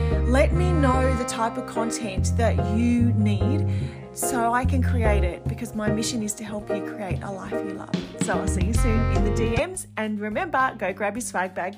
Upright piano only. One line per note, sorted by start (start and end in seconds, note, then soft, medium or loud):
0.11 0.26 D#4 medium
0.11 0.26 G4 medium
0.11 0.26 A#4 medium
0.11 0.26 D#5 loud
0.33 0.41 A#4 soft
0.33 0.40 D#5 soft
0.93 1.08 D#4 medium
0.93 1.08 G4 medium
0.93 1.08 A#4 medium
0.93 1.09 D#5 medium
1.57 1.64 A#4 soft
1.57 1.64 D#5 soft
1.75 1.90 D#4 loud
1.75 1.91 G4 medium
1.75 1.91 A#4 medium
1.75 1.91 D#5 medium
2.58 2.73 F4 medium
2.58 2.73 G#4 medium
2.58 2.73 C5 medium
2.58 2.73 F5 loud
3.40 3.55 F4 medium
3.40 3.55 G#4 medium
3.40 3.55 C5 medium
3.40 3.56 F5 medium
4.22 4.37 F4 medium
4.22 4.37 G#4 medium
4.22 4.37 C5 medium
4.22 4.38 F5 medium
5.05 5.19 F4 medium
5.05 5.20 G#4 medium
5.05 5.20 C5 medium
5.05 5.20 F5 loud
5.87 6.02 D#4 medium
5.87 6.02 G4 medium
5.87 6.02 A#4 medium
5.87 6.02 D#5 loud
6.69 6.84 D#4 medium
6.69 6.84 G4 medium
6.69 6.84 A#4 medium
6.69 6.85 D#5 medium
6.91 6.99 A#4 soft
6.91 6.99 D#5 soft
7.51 7.66 D#4 medium
7.51 7.66 G4 medium
7.51 7.67 A#4 medium
7.51 7.67 D#5 medium
8.14 8.22 A#4 soft
8.14 8.22 D#5 soft
8.34 8.48 D#4 medium
8.34 8.49 G4 medium
8.34 8.49 A#4 medium
8.34 8.49 D#5 medium
9.15 9.30 F4 loud
9.15 9.31 G#4 medium
9.15 9.31 C5 medium
9.15 9.31 F5 loud